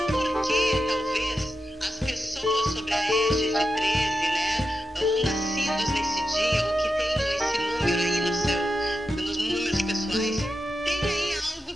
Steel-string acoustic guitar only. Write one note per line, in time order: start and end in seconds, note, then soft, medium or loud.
0.08 0.68 F3 medium
0.08 0.74 D#4 medium
0.49 2.42 A4 medium
0.73 1.33 C4 medium
0.73 2.67 D#4 medium
1.37 1.97 C3 medium
2.02 2.61 C4 medium
2.43 2.64 A4 medium
2.67 3.26 F3 medium
2.67 3.30 D#4 medium
3.09 5.00 A4 medium
3.30 3.90 C4 medium
3.30 5.21 D#4 medium
3.96 4.55 C3 medium
4.58 5.18 C4 medium
5.01 5.21 A4 medium
5.23 5.83 D#3 medium
5.23 5.86 G3 medium
5.23 5.87 C#4 medium
5.23 5.64 D#4 medium
5.23 7.82 G4 medium
5.65 7.57 D#4 medium
5.87 6.47 G3 medium
5.87 7.78 C#4 medium
6.53 7.12 A#2 medium
7.17 7.76 G3 medium
7.58 7.78 D#4 medium
7.81 8.41 A#2 medium
7.81 8.43 F3 medium
7.81 8.44 D4 medium
7.81 8.21 F4 medium
8.22 9.07 F4 medium
8.44 9.04 F3 medium
8.44 9.06 D4 medium
9.08 9.68 F3 medium
9.08 10.35 D#4 medium
9.49 10.35 F4 medium
9.72 10.13 G3 medium
10.13 10.37 A3 medium
10.38 10.98 A#2 medium
10.38 11.40 D4 medium
11.03 11.40 F3 medium
11.03 11.40 G#4 medium